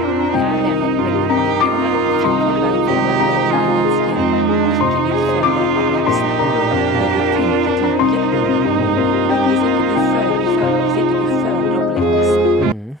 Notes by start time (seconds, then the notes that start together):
Already playing: A#1 F2 C4 D4 F4 C5 D5 F5 A#5
0.02 D4 F4 D5
0.19 A#5
0.34 C2 D#3 C4 D#4 G4 A#4 G5
0.51 A#4
0.65 D#4 A#4
0.83 C4
0.98 G2 F4 G4
1.15 G4
1.30 C4 G4 A#4 A#5
1.46 G4
1.60 C4 F4 D6
1.77 C4
1.94 A#4
2.09 A#4
2.24 C2 G#3 D#4 F4 C6
2.41 D#5
2.57 G#4
2.73 F4
2.87 C3 G4 C5
3.04 C5
3.20 G#3 F4 A#5
3.36 C5
3.50 C4 F4 G#5
3.68 F4
3.84 G#4
4.00 D#5
4.15 F2 C4 D#4 F4
4.33 D#5
4.48 D4 G#4
4.65 F4
4.80 C3 D#4 C5 C6
4.96 C5
5.12 F4 G#4
5.29 C5
5.43 C4 F4 D6
5.60 F4
5.76 G#4
5.92 D#5
6.07 A#1 G4 A#4 C5 D5 C6
6.24 A#5
6.39 A#4 D5 A#5
6.55 A#4
6.71 F2 D4 F5
6.87 F5
7.03 A#4
7.19 F5
7.36 C4 F4
7.51 A#4
7.67 D4 A#4 D5
7.84 A#5
7.99 C2 A#3 C4 D#4 C6
8.16 A#4
8.32 D#4 F4 A#4
8.49 C4
8.64 G2 D#4 G4
8.81 G4
8.97 C4 F4 A#4
9.13 G4
9.29 C4 G4 G5
9.46 C4
9.62 D#4 F4 A#4
9.80 A#4
9.95 C2 G#3 D#4 F4 G5
10.13 D#5
10.28 G#4
10.46 F4
10.62 C3 C5 F5
10.80 C5
10.95 F4 G#4
11.14 C5
11.30 C4
11.47 F4
11.63 G#4
11.81 D#5
11.96 F2 D#3 C4 F4 G#4 C5
12.13 D#5
12.28 F4 G#4
12.45 F4
12.61 C3 G#3 F4 C5